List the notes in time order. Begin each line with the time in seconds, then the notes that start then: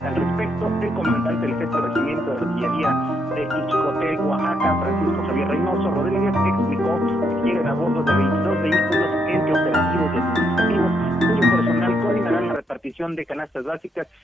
Already playing: F2 C3 C5 F5 A5
0.17 F3
0.63 A3
1.05 A#2 D6 F6
1.29 D4
1.51 A#4
1.72 D4 D#6
1.95 F4 F6
2.18 D4
2.41 F3
2.61 D4 D6
2.83 C3 G5 D#6
3.08 D#4
3.31 C5
3.50 D#4 F6
3.71 G4 D#6
3.95 D#4
4.18 G3
4.39 D#4 D6
4.60 F2 G5 C6
4.86 G3
5.07 F4
5.30 G3
5.51 C4
5.72 G3
5.92 C3
6.14 G3
6.34 G2 A#5 D6
6.58 A#3
6.79 G4
7.01 A#3
7.22 D4
7.43 A#3
7.65 D3
7.86 A#3
8.07 G2 D#6 G6
8.31 D#4
8.50 C5
8.72 D#4 A#6
8.92 G4 A6
9.12 D#4
9.34 D#3
9.52 D#4 G6
9.73 F2 A5 F6
9.95 F3
10.16 C4
10.36 F3 A6
10.58 A3 G6
10.79 F3
11.00 C3
11.21 F3 A6
11.42 A#2 D6 A#6
11.66 D4
11.87 A#4
12.09 D4
12.30 F4
12.52 D4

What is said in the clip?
Al respecto, el comandante del sexto regimiento de artillería de Ixjotel, Oaxaca, Francisco Javier Reynoso Rodríguez, explicó que llegan a bordo de 22 vehículos entre operativos y administrativos, cuyo personal coordinará la repartición de canastas básicas